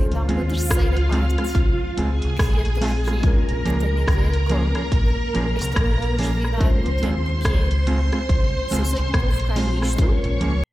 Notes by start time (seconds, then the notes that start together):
Already playing: G#3 C#4 F4 C5 F5
0.12 C#2, closed hi-hat
0.28 D#2 G#3 C4 F4 G#4, closed hi-hat
0.71 C#2, kick, cross-stick, closed hi-hat
0.97 closed hi-hat
1.12 G#3 C4 F4 G#4, closed hi-hat
1.38 G#3 C4 F4 G#4, cross-stick, closed hi-hat
1.55 C2, kick, closed hi-hat
1.97 C#2 G#3 C4 F4 G#4 G#5, closed hi-hat
2.22 C2, closed hi-hat
2.39 A#1, kick, cross-stick, closed hi-hat
2.65 closed hi-hat
2.81 G#3 C4 F4 G#4, open hi-hat
3.07 G#3 C4 F4 G#4, cross-stick
3.21 G#3 C#4 F4 A#4 A#5, kick, closed hi-hat
3.27 A#4
3.49 A#1, closed hi-hat
3.65 C#2 F3 A#3 C#4 G#4, closed hi-hat
4.08 C#2, kick, cross-stick, closed hi-hat
4.34 closed hi-hat
4.49 F3 A#3 C#4 G#4, closed hi-hat
4.75 F3 A#3 C#4 G#4, cross-stick, closed hi-hat
4.92 A#1, kick, closed hi-hat
5.34 A#1 F3 A#3 C#4 G#4, closed hi-hat
5.59 C2, closed hi-hat
5.76 A#1, kick, cross-stick, closed hi-hat
6.02 closed hi-hat
6.18 F3 A#3 C#4 G#4, open hi-hat
6.45 cross-stick
6.58 G#3 C#4 C5 C6, kick, closed hi-hat
6.62 F4 C5
6.86 C#2, closed hi-hat
7.02 D#2 G#3 C4 F4 G#4, closed hi-hat
7.45 C#2, kick, cross-stick, closed hi-hat
7.71 closed hi-hat
7.87 G#3 C4 F4 G#4, closed hi-hat
8.12 G#3 C4 F4 G#4, cross-stick, closed hi-hat
8.29 C2, kick, closed hi-hat
8.71 C#2 G#3 C4 F4 G#4, closed hi-hat
8.97 C2, closed hi-hat
9.14 A#1, kick, cross-stick, closed hi-hat
9.40 closed hi-hat
9.56 G#3 C4 F4 G#4, open hi-hat
9.82 G#3 C4 F4 G#4, cross-stick
9.96 G#3 C#4 F4 C#5 C#6, kick, closed hi-hat
10.02 A#4
10.24 A#1, closed hi-hat
10.40 C#2 F3 A#3 C#4 G#4, closed hi-hat